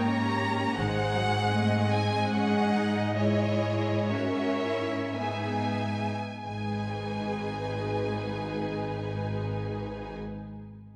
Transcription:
0, 0, Header, 1, 6, 480
1, 0, Start_track
1, 0, Key_signature, 5, "minor"
1, 0, Tempo, 729927
1, 504, Time_signature, 3, 2, 24, 8
1, 995, Tempo, 800000
1, 1475, Tempo, 849858
1, 1955, Tempo, 937500
1, 2435, Tempo, 1084991
1, 2915, Tempo, 1263158
1, 3395, Tempo, 1197605
1, 5203, End_track
2, 0, Start_track
2, 0, Title_t, "Violin section"
2, 0, Program_c, 0, 48
2, 38, Note_on_c, 0, 82, 74
2, 506, Note_off_c, 0, 82, 0
2, 515, Note_on_c, 0, 78, 85
2, 1237, Note_off_c, 0, 78, 0
2, 1239, Note_on_c, 0, 80, 78
2, 1467, Note_on_c, 0, 78, 70
2, 1478, Note_off_c, 0, 80, 0
2, 1951, Note_off_c, 0, 78, 0
2, 1961, Note_on_c, 0, 73, 67
2, 2429, Note_off_c, 0, 73, 0
2, 2444, Note_on_c, 0, 76, 62
2, 2919, Note_off_c, 0, 76, 0
2, 2919, Note_on_c, 0, 80, 51
2, 3386, Note_off_c, 0, 80, 0
2, 3391, Note_on_c, 0, 80, 49
2, 4884, Note_off_c, 0, 80, 0
2, 5203, End_track
3, 0, Start_track
3, 0, Title_t, "Violin section"
3, 0, Program_c, 1, 48
3, 0, Note_on_c, 1, 73, 49
3, 30, Note_on_c, 1, 67, 50
3, 491, Note_off_c, 1, 73, 0
3, 502, Note_off_c, 1, 67, 0
3, 508, Note_on_c, 1, 72, 48
3, 511, Note_on_c, 1, 68, 50
3, 997, Note_off_c, 1, 72, 0
3, 999, Note_on_c, 1, 75, 50
3, 1460, Note_off_c, 1, 68, 0
3, 1466, Note_off_c, 1, 75, 0
3, 1473, Note_on_c, 1, 75, 57
3, 1477, Note_on_c, 1, 68, 52
3, 1947, Note_off_c, 1, 68, 0
3, 1956, Note_on_c, 1, 68, 46
3, 2416, Note_off_c, 1, 75, 0
3, 2426, Note_off_c, 1, 68, 0
3, 2430, Note_on_c, 1, 73, 46
3, 2432, Note_on_c, 1, 70, 43
3, 2912, Note_off_c, 1, 73, 0
3, 2913, Note_off_c, 1, 70, 0
3, 2913, Note_on_c, 1, 76, 39
3, 2914, Note_on_c, 1, 68, 40
3, 3261, Note_off_c, 1, 76, 0
3, 3268, Note_off_c, 1, 68, 0
3, 3394, Note_on_c, 1, 71, 39
3, 3395, Note_on_c, 1, 68, 38
3, 4888, Note_off_c, 1, 68, 0
3, 4888, Note_off_c, 1, 71, 0
3, 5203, End_track
4, 0, Start_track
4, 0, Title_t, "Viola section"
4, 0, Program_c, 2, 48
4, 0, Note_on_c, 2, 58, 50
4, 36, Note_on_c, 2, 61, 50
4, 269, Note_off_c, 2, 61, 0
4, 276, Note_on_c, 2, 61, 50
4, 488, Note_off_c, 2, 58, 0
4, 503, Note_off_c, 2, 61, 0
4, 506, Note_on_c, 2, 56, 48
4, 507, Note_on_c, 2, 63, 47
4, 741, Note_off_c, 2, 56, 0
4, 749, Note_on_c, 2, 54, 50
4, 996, Note_off_c, 2, 63, 0
4, 997, Note_off_c, 2, 54, 0
4, 999, Note_on_c, 2, 60, 48
4, 1001, Note_on_c, 2, 57, 53
4, 1230, Note_off_c, 2, 57, 0
4, 1242, Note_on_c, 2, 56, 47
4, 1467, Note_off_c, 2, 60, 0
4, 1475, Note_on_c, 2, 61, 55
4, 1710, Note_off_c, 2, 61, 0
4, 1712, Note_on_c, 2, 63, 49
4, 1946, Note_off_c, 2, 56, 0
4, 1953, Note_on_c, 2, 56, 45
4, 1956, Note_off_c, 2, 63, 0
4, 1956, Note_on_c, 2, 64, 50
4, 2424, Note_off_c, 2, 56, 0
4, 2426, Note_off_c, 2, 64, 0
4, 2436, Note_on_c, 2, 61, 45
4, 2436, Note_on_c, 2, 66, 44
4, 2661, Note_off_c, 2, 66, 0
4, 2666, Note_on_c, 2, 64, 39
4, 2912, Note_on_c, 2, 63, 37
4, 2913, Note_on_c, 2, 59, 38
4, 2915, Note_off_c, 2, 61, 0
4, 2915, Note_off_c, 2, 64, 0
4, 3268, Note_off_c, 2, 59, 0
4, 3268, Note_off_c, 2, 63, 0
4, 3394, Note_on_c, 2, 56, 36
4, 3396, Note_on_c, 2, 63, 34
4, 4888, Note_off_c, 2, 56, 0
4, 4889, Note_off_c, 2, 63, 0
4, 5203, End_track
5, 0, Start_track
5, 0, Title_t, "Cello section"
5, 0, Program_c, 3, 48
5, 0, Note_on_c, 3, 44, 50
5, 482, Note_off_c, 3, 44, 0
5, 500, Note_on_c, 3, 44, 60
5, 3252, Note_off_c, 3, 44, 0
5, 3391, Note_on_c, 3, 44, 40
5, 4884, Note_off_c, 3, 44, 0
5, 5203, End_track
6, 0, Start_track
6, 0, Title_t, "Double bass section"
6, 0, Program_c, 4, 48
6, 503, Note_on_c, 4, 32, 51
6, 969, Note_off_c, 4, 32, 0
6, 3395, Note_on_c, 4, 32, 38
6, 4888, Note_off_c, 4, 32, 0
6, 5203, End_track
0, 0, End_of_file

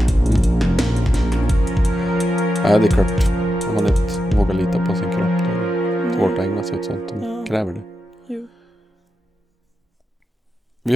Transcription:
0, 0, Header, 1, 4, 480
1, 0, Start_track
1, 0, Key_signature, -5, "minor"
1, 0, Tempo, 352941
1, 109, Time_signature, 4, 2, 24, 8
1, 13531, End_track
2, 0, Start_track
2, 0, Title_t, "Synth drone"
2, 0, Program_c, 0, 95
2, 0, Note_on_c, 0, 53, 80
2, 0, Note_on_c, 0, 61, 73
2, 0, Note_on_c, 0, 70, 92
2, 5815, Note_off_c, 0, 53, 0
2, 5816, Note_off_c, 0, 70, 0
2, 5817, Note_off_c, 0, 61, 0
2, 5864, Note_on_c, 0, 53, 80
2, 5864, Note_on_c, 0, 61, 72
2, 5864, Note_on_c, 0, 70, 89
2, 10388, Note_off_c, 0, 53, 0
2, 10388, Note_off_c, 0, 70, 0
2, 10389, Note_off_c, 0, 61, 0
2, 13531, End_track
3, 0, Start_track
3, 0, Title_t, "Detuned saw bass"
3, 0, Program_c, 1, 39
3, 0, Note_on_c, 1, 34, 94
3, 833, Note_on_c, 1, 29, 91
3, 854, Note_off_c, 1, 34, 0
3, 1054, Note_off_c, 1, 29, 0
3, 1075, Note_on_c, 1, 34, 100
3, 2018, Note_off_c, 1, 34, 0
3, 13531, End_track
4, 0, Start_track
4, 0, Title_t, "Drums"
4, 5, Note_on_c, 9, 40, 38
4, 112, Note_on_c, 9, 42, 80
4, 113, Note_on_c, 9, 36, 117
4, 141, Note_off_c, 9, 40, 0
4, 248, Note_off_c, 9, 42, 0
4, 249, Note_off_c, 9, 36, 0
4, 352, Note_on_c, 9, 42, 36
4, 434, Note_off_c, 9, 42, 0
4, 434, Note_on_c, 9, 42, 30
4, 483, Note_on_c, 9, 36, 106
4, 513, Note_off_c, 9, 42, 0
4, 513, Note_on_c, 9, 42, 24
4, 592, Note_off_c, 9, 42, 0
4, 592, Note_on_c, 9, 42, 69
4, 619, Note_off_c, 9, 36, 0
4, 728, Note_off_c, 9, 42, 0
4, 830, Note_on_c, 9, 40, 61
4, 966, Note_off_c, 9, 40, 0
4, 1070, Note_on_c, 9, 38, 124
4, 1070, Note_on_c, 9, 42, 86
4, 1206, Note_off_c, 9, 38, 0
4, 1206, Note_off_c, 9, 42, 0
4, 1312, Note_on_c, 9, 42, 37
4, 1442, Note_on_c, 9, 40, 36
4, 1444, Note_on_c, 9, 36, 109
4, 1448, Note_off_c, 9, 42, 0
4, 1551, Note_on_c, 9, 38, 37
4, 1551, Note_on_c, 9, 42, 68
4, 1578, Note_off_c, 9, 40, 0
4, 1580, Note_off_c, 9, 36, 0
4, 1687, Note_off_c, 9, 38, 0
4, 1687, Note_off_c, 9, 42, 0
4, 1794, Note_on_c, 9, 40, 52
4, 1794, Note_on_c, 9, 42, 38
4, 1930, Note_off_c, 9, 40, 0
4, 1930, Note_off_c, 9, 42, 0
4, 2032, Note_on_c, 9, 42, 78
4, 2034, Note_on_c, 9, 36, 120
4, 2168, Note_off_c, 9, 42, 0
4, 2170, Note_off_c, 9, 36, 0
4, 2274, Note_on_c, 9, 42, 38
4, 2405, Note_on_c, 9, 36, 109
4, 2410, Note_off_c, 9, 42, 0
4, 2513, Note_on_c, 9, 42, 66
4, 2541, Note_off_c, 9, 36, 0
4, 2649, Note_off_c, 9, 42, 0
4, 2997, Note_on_c, 9, 42, 83
4, 3133, Note_off_c, 9, 42, 0
4, 3239, Note_on_c, 9, 42, 35
4, 3375, Note_off_c, 9, 42, 0
4, 3476, Note_on_c, 9, 42, 64
4, 3612, Note_off_c, 9, 42, 0
4, 3953, Note_on_c, 9, 36, 119
4, 3955, Note_on_c, 9, 42, 78
4, 4089, Note_off_c, 9, 36, 0
4, 4091, Note_off_c, 9, 42, 0
4, 4192, Note_on_c, 9, 42, 35
4, 4324, Note_on_c, 9, 36, 107
4, 4328, Note_off_c, 9, 42, 0
4, 4431, Note_on_c, 9, 42, 64
4, 4460, Note_off_c, 9, 36, 0
4, 4567, Note_off_c, 9, 42, 0
4, 4912, Note_on_c, 9, 42, 77
4, 5048, Note_off_c, 9, 42, 0
4, 5148, Note_on_c, 9, 42, 35
4, 5281, Note_on_c, 9, 36, 113
4, 5284, Note_off_c, 9, 42, 0
4, 5387, Note_on_c, 9, 42, 62
4, 5417, Note_off_c, 9, 36, 0
4, 5523, Note_off_c, 9, 42, 0
4, 5628, Note_on_c, 9, 42, 34
4, 5764, Note_off_c, 9, 42, 0
4, 5869, Note_on_c, 9, 36, 108
4, 6005, Note_off_c, 9, 36, 0
4, 13531, End_track
0, 0, End_of_file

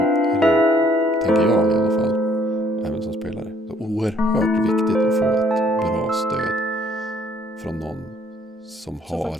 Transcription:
0, 0, Header, 1, 2, 480
1, 0, Start_track
1, 0, Key_signature, 0, "minor"
1, 0, Tempo, 852273
1, 717, Time_signature, 3, 2, 24, 8
1, 717, Tempo, 940439
1, 1677, Tempo, 1020408
1, 4555, End_track
2, 0, Start_track
2, 0, Title_t, "Handbells"
2, 0, Program_c, 0, 14
2, 0, Note_on_c, 0, 62, 57
2, 0, Note_on_c, 0, 65, 48
2, 0, Note_on_c, 0, 71, 44
2, 0, Note_on_c, 0, 77, 78
2, 216, Note_off_c, 0, 77, 0
2, 220, Note_off_c, 0, 62, 0
2, 221, Note_off_c, 0, 65, 0
2, 221, Note_off_c, 0, 71, 0
2, 236, Note_on_c, 0, 71, 44
2, 237, Note_on_c, 0, 64, 56
2, 238, Note_on_c, 0, 76, 87
2, 241, Note_on_c, 0, 68, 50
2, 703, Note_off_c, 0, 76, 0
2, 707, Note_off_c, 0, 71, 0
2, 708, Note_off_c, 0, 64, 0
2, 710, Note_off_c, 0, 68, 0
2, 722, Note_on_c, 0, 72, 60
2, 723, Note_on_c, 0, 64, 39
2, 725, Note_on_c, 0, 57, 43
2, 725, Note_on_c, 0, 69, 40
2, 1660, Note_off_c, 0, 72, 0
2, 2141, Note_off_c, 0, 64, 0
2, 2142, Note_off_c, 0, 57, 0
2, 2142, Note_off_c, 0, 69, 0
2, 2162, Note_on_c, 0, 57, 53
2, 2270, Note_on_c, 0, 64, 47
2, 2397, Note_on_c, 0, 69, 48
2, 2522, Note_on_c, 0, 72, 49
2, 2649, Note_on_c, 0, 76, 43
2, 2784, Note_on_c, 0, 81, 45
2, 2916, Note_on_c, 0, 84, 39
2, 3059, Note_on_c, 0, 88, 41
2, 3200, Note_on_c, 0, 93, 43
2, 4287, Note_off_c, 0, 64, 0
2, 4288, Note_off_c, 0, 93, 0
2, 4290, Note_off_c, 0, 57, 0
2, 4290, Note_off_c, 0, 84, 0
2, 4290, Note_off_c, 0, 88, 0
2, 4291, Note_off_c, 0, 69, 0
2, 4291, Note_off_c, 0, 72, 0
2, 4291, Note_off_c, 0, 76, 0
2, 4292, Note_off_c, 0, 81, 0
2, 4555, End_track
0, 0, End_of_file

